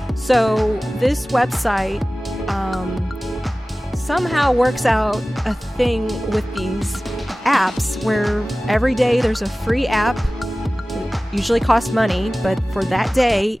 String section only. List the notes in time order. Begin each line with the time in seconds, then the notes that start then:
0.10 D3 C#5 A5
1.78 A3 E4 G#5
3.94 D3 C#5 A5
5.62 A3 E4 G#5
7.77 D3 C#5 A5
9.45 A3 E4 G#5
11.61 D3 C#5 A5
13.30 A3 E4 G#5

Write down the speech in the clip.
So this website um, somehow works out a thing with these apps where every day there's a free app. It usually costs money, but for that day